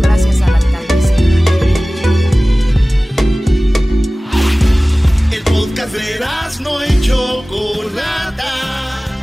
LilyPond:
<<
  \new Staff \with { instrumentName = "Synth pluck" } { \time 4/4 \key fis \minor \tempo 4 = 105 cis''16 r8 b'16 r8 d''16 r8. cis''16 r8. b'16 r16 | r1 | r1 | r1 | }
  \new Staff \with { instrumentName = "Marimba" } { \time 4/4 \key fis \minor <fis b d' fis'>4. <fis b d' fis'>8 <gis b e' fis'>16 r8 <gis b e' fis'>16 r8 <gis b e' fis'>16 r16 | <a cis' e' fis'>4. <a cis' e' fis'>8 <a cis' e' fis'>16 r8 <a cis' e' fis'>16 r8 <a cis' e' fis'>16 r16 | <a cis' d' fis'>4. <a cis' d' fis'>8 r2 | <a cis' e' fis'>8 r2. r8 | }
  \new Staff \with { instrumentName = "Sub bass" } { \clef bass \time 4/4 \key fis \minor b,,4~ b,,16 r16 cis,16 r16 e,8. fis,16 r8 e,8 | fis,,4~ fis,,16 r16 gis,,16 r16 fis,,8. gis,,16 r8 cis,8 | d,4~ d,16 r16 e,16 r2 r16 | fis,,8 r2. r8 | }
  \new DrumStaff \with { instrumentName = "Drums" } \drummode { \time 4/4 <hh bd>8 hh16 bd16 hh8 <hh sn>16 bd16 <hh bd>8 <hh sn>16 <bd ss>16 <hh sn>8 hh8 | <hh bd>8 hh16 bd16 hh8 <hh sn>8 <hh bd>8 <hh sn>8 hh8 hh8 | <hh bd>8 hh16 bd16 hh8 <hh sn>8 r4 r4 | <cymc bd>4 r4 r4 r4 | }
>>